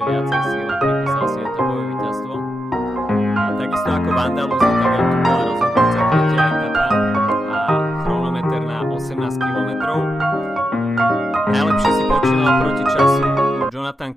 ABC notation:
X:1
M:4/4
L:1/8
Q:"Swing" 1/4=158
K:Ab
V:1 name="Upright piano"
[dad'] [gd'g']2 [ff'] [ee'] [dd'] [cc'] [Bb] | [cac']6 [Bb] [cac']- | [cac'] [fc'f']2 [ec'e']2 [ec'e']2 [cc'] | [=d=d'] [cc']2 [Bfb]2 [dd'] [cc'] [_db_d']- |
[dbd'] [ge'g']2 [ff'] [ee'] [dd'] [cc'] [ff'] | [ebe']6- [ebe'] z | z [ge'g']2 [fd'f']2 [fd'f']2 [dd'] | z [fd'f']2 [ec'e']2 [ee'] [Bb] [cac']- |
[cac'] [fc'f']2 [ee'] [dd'] [ee'] [dd'] [cc'] |]
V:2 name="Upright piano"
[D,F]2 [A,DF]2 D,2 [G,B,E]2 | C,2 [A,CE]2 C,2 [_C,,_C,]2 | [A,,C]2 [A,CE]2 [F,,=A,]2 [A,CF]2 | [B,,,B,,]2 [F,,,F,,]2 [A,=DF]2 [B,,,B,,]2 |
[E,G]2 [B,DE]2 [A,,C]2 [A,CE]2 | [E,G]2 [F,A]2 [E,G]2 [D,F]2 | C,2 [A,CE]2 [E,G]2 [G,DE]2 | B,,2 [G,DE]2 [A,,C]2 [A,CE]2 |
C,2 [A,CE]2 [D,F]2 [A,F]2 |]